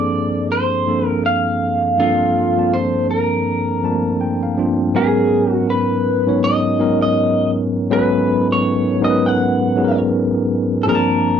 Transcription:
0.00 0.87 G2 loud
0.00 0.87 F3 medium
0.00 0.87 A#3 medium
0.00 0.88 C4 medium
0.00 0.89 D4 medium
0.00 4.96 G#4 medium
0.00 0.89 A4 medium
0.00 0.47 D5 medium
0.52 1.08 C5 medium
0.87 1.77 G2 medium
0.87 1.77 F3 medium
0.87 1.78 A#3 medium
0.87 1.78 C4 medium
0.87 1.78 D4 medium
0.87 1.78 A4 medium
1.08 1.25 A#4 medium
1.26 2.01 F5 loud
1.98 2.43 G2 medium
1.98 2.43 F3 medium
1.98 2.44 A#3 medium
1.98 2.44 C4 medium
1.98 2.44 D4 medium
1.98 2.75 F4 medium
1.98 2.44 A4 loud
2.56 3.58 G2 medium
2.56 3.58 F3 medium
2.56 3.58 A#3 medium
2.56 3.59 C4 medium
2.56 3.59 D4 medium
2.56 3.59 A5 medium
2.74 3.10 C5 medium
3.11 4.54 A#4 medium
3.82 4.44 G2 medium
3.82 4.45 F3 medium
3.82 3.91 A3 soft
3.82 4.45 C4 medium
3.82 4.45 D4 medium
3.82 4.46 A5 medium
3.90 4.48 A#3 medium
4.21 4.41 G5 medium
4.43 4.91 F5 medium
4.57 4.88 G2 medium
4.57 4.88 F3 medium
4.57 4.88 A#3 medium
4.57 4.89 C4 medium
4.57 4.89 D4 medium
4.57 4.89 F4 medium
4.94 5.98 G#2 loud
4.94 5.99 F#3 medium
4.94 5.99 B3 loud
4.94 5.99 C#4 loud
4.94 5.99 D#4 medium
4.94 5.51 G#4 medium
4.94 5.99 A#4 loud
5.51 5.70 F#4 medium
5.70 6.39 B4 medium
6.26 6.70 G#2 medium
6.26 6.70 F#3 medium
6.26 6.70 B3 medium
6.26 6.70 C#4 medium
6.26 6.70 D#4 medium
6.26 6.71 C#5 medium
6.44 7.01 D#5 loud
6.79 7.70 G#2 medium
6.79 7.70 F#3 medium
6.79 7.70 B3 medium
6.79 7.70 C#4 medium
6.79 7.71 D#4 medium
6.79 7.71 A#4 medium
7.02 7.50 D#5 medium
7.90 8.81 G#2 loud
7.90 8.81 F#3 loud
7.90 8.81 B3 medium
7.90 8.82 C#4 loud
7.90 8.82 D#4 medium
7.90 7.99 A4 medium
7.90 8.47 B4 medium
7.99 8.85 B4 loud
8.52 9.04 C#5 medium
9.01 9.63 G#2 medium
9.01 9.63 F#3 medium
9.01 9.63 B3 medium
9.01 9.64 C#4 medium
9.01 9.64 D#4 medium
9.01 9.10 A#4 medium
9.01 9.26 D#5 loud
9.10 9.67 B4 medium
9.26 9.99 F#5 loud
9.75 10.66 G#2 medium
9.75 10.66 F#3 medium
9.75 10.67 B3 medium
9.75 10.67 C#4 medium
9.75 10.67 D#4 medium
9.75 9.84 G#4 medium
9.84 10.71 A#4 medium
10.83 11.40 G2 loud
10.83 11.40 F3 loud
10.83 11.40 A#3 medium
10.83 10.88 A4 medium
10.88 11.40 C4 medium
10.88 11.40 D4 loud
10.88 10.95 G#4 loud
10.88 11.40 A#4 loud
10.95 11.40 A5 loud

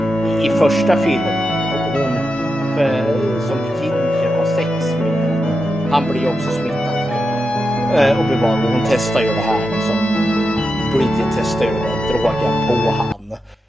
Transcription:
0.00 2.81 A2 medium
0.00 0.51 E3 medium
0.00 1.05 C#5 loud
0.23 0.66 E3 medium
0.50 1.01 G#3 medium
0.50 0.92 C#4 medium
0.76 1.17 E4 medium
0.99 1.51 F#3 medium
0.99 1.41 E5 medium
1.04 1.96 F#5 loud
1.25 1.63 C#5 medium
1.49 1.95 E3 medium
1.49 1.86 E5 medium
1.71 2.08 C#5 medium
1.94 2.39 C#3 medium
1.94 2.31 E5 medium
1.94 2.83 E5 loud
2.16 2.53 C#4 medium
2.38 2.89 C#3 medium
2.38 2.75 E3 medium
2.61 2.84 C#4 medium
2.84 5.40 A2 medium
2.84 3.75 B2 medium
2.84 3.73 D5 medium
3.05 3.41 A3 medium
3.28 3.63 B3 medium
3.49 3.84 F#4 medium
3.69 4.60 C#5 loud
3.69 4.05 D5 medium
3.74 6.29 E3 medium
3.92 4.27 B4 medium
4.13 4.49 D5 medium
4.35 4.70 B4 medium
4.58 5.01 B4 loud
4.58 4.93 D5 medium
4.80 5.14 B3 medium
5.00 5.35 A3 medium
5.00 5.44 C#5 medium
5.23 5.44 B3 medium
5.43 7.93 G#2 medium
5.43 5.87 D5 medium
5.66 5.99 G#3 medium
5.85 6.19 B3 medium
5.85 6.69 E5 loud
6.06 6.39 E4 medium
6.26 6.68 D3 medium
6.26 6.60 D5 medium
6.48 6.81 B4 medium
6.68 7.11 C#3 medium
6.68 7.03 D5 medium
6.68 7.10 F#5 loud
6.89 7.24 B4 medium
7.09 7.53 B2 medium
7.09 7.45 D5 medium
7.09 7.99 G#5 loud
7.32 7.67 B3 medium
7.54 7.99 B2 medium
7.54 7.89 G#3 medium
7.77 7.98 B3 medium
7.97 10.53 A2 medium
7.97 8.85 C#3 medium
7.97 8.85 F#5 loud
8.19 8.54 E3 medium
8.41 8.76 A3 medium
8.62 8.97 E4 medium
8.83 9.72 E3 medium
8.83 9.19 C#5 medium
8.83 9.70 E5 loud
9.06 9.41 A4 medium
9.28 9.62 C#5 medium
9.51 9.84 A4 medium
9.70 10.59 G#3 medium
9.70 10.06 C#5 medium
9.70 10.59 E5 loud
9.93 10.27 A3 medium
10.15 10.49 E3 medium
10.36 10.57 A3 medium
10.56 13.05 D2 medium
10.56 11.42 F#3 medium
10.56 11.01 B5 loud
10.78 11.11 A2 medium
10.98 11.31 A3 medium
10.98 11.84 A5 loud
11.20 11.53 F#4 medium
11.40 12.24 E3 medium
11.40 11.73 C#5 medium
11.61 11.94 A4 medium
11.81 12.15 C#5 medium
11.81 12.27 B5 loud
12.03 12.36 A4 medium
12.24 12.69 D3 medium
12.24 12.58 C#5 medium
12.24 13.12 A5 loud
12.44 12.79 A3 medium
12.67 13.01 A2 medium
12.67 13.10 C#3 medium
12.88 13.10 A3 medium

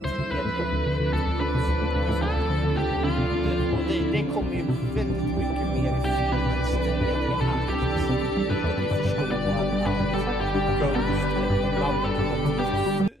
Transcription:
0.04 4.38 D2 medium
0.04 0.11 D2 medium
0.04 4.37 F3 medium
0.04 8.73 C4 medium
0.04 8.73 D4 medium
0.04 13.08 D4 medium
0.04 4.37 A4 medium
0.04 0.31 C5 loud
0.04 13.08 D5 medium
0.18 0.22 D2 loud
0.31 0.38 D2 medium
0.31 1.13 B4 medium
0.45 0.49 A2 medium
0.59 0.63 F3 medium
0.72 0.83 D2 medium
0.86 0.97 D3 medium
1.00 1.10 D3 medium
1.13 1.20 D2 medium
1.13 1.40 A4 loud
1.27 1.31 D2 medium
1.40 1.48 D3 medium
1.40 2.22 B4 loud
1.54 1.61 C3 medium
1.68 1.75 D2 medium
1.82 1.86 D2 medium
1.95 2.02 D2 medium
2.09 2.13 A2 loud
2.22 2.27 F3 medium
2.22 2.79 A4 medium
2.36 2.46 D2 medium
2.50 2.60 D3 medium
2.63 2.74 D3 medium
2.77 2.84 D2 loud
2.77 3.04 G4 medium
2.91 2.95 D2 medium
3.04 3.11 D3 loud
3.04 3.74 F4 medium
3.18 3.25 C3 medium
3.31 3.38 D2 medium
3.45 3.49 D2 loud
3.59 3.66 D2 medium
3.72 3.77 A2 loud
3.72 4.09 E4 medium
3.86 3.90 F3 medium
4.00 4.10 D2 medium
4.13 4.24 D3 medium
4.27 4.38 D3 medium
4.41 4.48 C2 loud
4.41 8.75 C2 medium
4.41 8.73 E3 medium
4.41 6.57 G4 medium
4.54 4.59 C2 medium
4.68 4.75 C3 loud
4.82 4.89 B2 medium
4.96 5.02 C2 medium
5.09 5.13 C2 medium
5.23 5.30 C2 medium
5.37 5.41 G2 medium
5.50 5.54 E3 medium
5.64 5.74 C2 medium
5.77 5.88 C3 medium
5.91 6.01 C3 medium
6.05 6.11 C2 loud
6.05 6.33 G4 medium
6.18 6.22 C2 medium
6.32 6.39 C3 loud
6.32 7.41 B4 medium
6.45 6.52 B2 medium
6.59 6.66 C2 medium
6.59 8.75 A4 medium
6.73 6.77 C2 loud
6.87 6.93 C2 medium
7.00 7.04 G2 medium
7.14 7.18 E3 medium
7.27 7.38 C2 medium
7.41 7.51 C3 medium
7.41 7.69 A4 medium
7.54 7.65 C3 medium
7.68 7.75 C2 medium
7.68 8.52 G4 medium
7.82 7.86 C2 medium
7.96 8.02 E2 medium
8.09 8.16 C3 medium
8.23 8.30 C2 medium
8.36 8.43 G3 medium
8.50 8.54 G2 loud
8.50 9.31 B4 medium
8.64 8.71 E2 loud
8.77 13.08 G1 medium
8.77 8.84 G2 medium
8.77 13.08 B2 medium
8.77 13.08 D3 medium
8.77 13.08 G3 medium
8.77 13.08 G4 medium
8.91 8.95 G2 medium
9.04 9.11 G2 medium
9.18 9.22 D3 loud
9.31 9.36 B3 medium
9.31 9.86 D5 loud
9.45 9.56 G2 medium
9.59 9.69 G3 medium
9.72 9.83 G3 medium
9.86 9.93 G2 medium
9.86 10.12 B4 medium
10.00 10.04 G2 medium
10.13 10.20 G3 medium
10.13 10.40 A4 medium
10.27 10.31 B3 medium
10.41 10.48 G2 medium
10.41 10.79 G4 medium
10.54 10.59 G2 loud
10.68 10.75 G2 medium
10.82 10.86 D3 loud
10.95 10.99 B3 medium
10.95 12.08 B4 medium
11.09 11.19 G2 medium
11.22 11.33 G3 medium
11.36 11.46 G3 medium
11.50 11.57 G2 loud
11.63 11.68 G2 medium
11.77 11.84 G3 loud
11.91 11.95 B3 medium
12.04 12.11 G2 medium
12.04 12.58 A4 medium
12.18 12.22 G2 loud
12.31 12.38 G2 medium
12.45 12.49 D3 loud
12.59 12.63 B3 medium
12.59 12.97 G4 medium
12.73 12.83 G2 medium
12.86 12.97 G3 medium
13.00 13.08 G3 medium

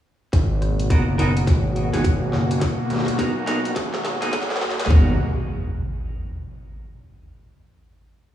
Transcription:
0.33 0.88 G#1 medium
0.33 4.86 B2 medium
0.33 4.86 A#3 medium
0.33 4.86 F#4 medium
0.33 kick medium
0.33 snare soft
0.33 closed hi-hat medium
0.33 riser medium
0.62 cross-stick soft
0.62 closed hi-hat soft
0.80 closed hi-hat medium
0.90 1.17 F#1 loud
0.90 1.02 B3 medium
0.90 1.02 D#4 medium
0.90 1.02 F#4 medium
0.90 1.02 A#4 medium
0.90 kick medium
0.90 closed hi-hat medium
1.18 1.46 F#1 loud
1.18 1.30 B3 medium
1.18 1.31 D#4 medium
1.18 1.30 F#4 medium
1.18 1.30 A#4 loud
1.18 snare medium
1.18 closed hi-hat medium
1.37 closed hi-hat medium
1.47 1.91 G#1 loud
1.47 kick loud
1.47 snare medium
1.47 closed hi-hat medium
1.76 closed hi-hat soft
1.93 2.32 G#1 medium
1.93 2.06 B3 medium
1.93 2.06 D#4 medium
1.93 2.06 F#4 medium
1.93 2.06 G#4 medium
1.93 snare medium
1.93 closed hi-hat medium
2.04 kick medium
2.04 closed hi-hat medium
2.33 2.60 F#1 medium
2.33 cross-stick soft
2.33 snare medium
2.51 closed hi-hat medium
2.61 kick loud
2.61 snare medium
2.61 closed hi-hat medium
2.90 3.05 G#1 loud
2.90 snare soft
2.90 closed hi-hat soft
2.93 snare soft
2.96 snare soft
2.99 snare medium
3.05 3.67 B1 loud
3.05 snare medium
3.05 closed hi-hat medium
3.19 3.31 B3 medium
3.19 3.30 D#4 medium
3.19 3.30 F#4 medium
3.19 3.30 A#4 medium
3.19 kick loud
3.19 snare medium
3.19 closed hi-hat medium
3.47 3.59 B3 medium
3.47 3.59 D#4 medium
3.47 3.59 F#4 medium
3.47 3.59 A#4 medium
3.47 snare medium
3.47 closed hi-hat medium
3.65 3.91 A#1 loud
3.65 closed hi-hat medium
3.76 kick loud
3.76 snare medium
3.76 closed hi-hat medium
3.94 4.19 G#1 loud
3.94 snare medium
4.05 snare loud
4.05 closed hi-hat soft
4.22 4.60 G#1 medium
4.22 4.34 B3 medium
4.22 4.34 D#4 medium
4.22 4.34 F#4 medium
4.22 4.34 G#4 medium
4.22 snare medium
4.22 closed hi-hat medium
4.33 kick loud
4.33 snare loud
4.33 closed hi-hat medium
4.42 snare medium
4.50 snare loud
4.56 snare medium
4.61 4.89 D#2 loud
4.61 snare loud
4.71 snare medium
4.80 snare loud
4.80 closed hi-hat medium
4.85 snare loud
4.89 5.17 G#1 medium
4.89 5.16 B2 medium
4.89 5.16 A#3 medium
4.89 5.13 B3 medium
4.89 5.13 D#4 medium
4.89 5.16 F#4 medium
4.89 5.13 F#4 medium
4.89 5.13 A#4 medium
4.89 kick loud
4.89 snare loud
4.89 clap medium
4.89 impact medium

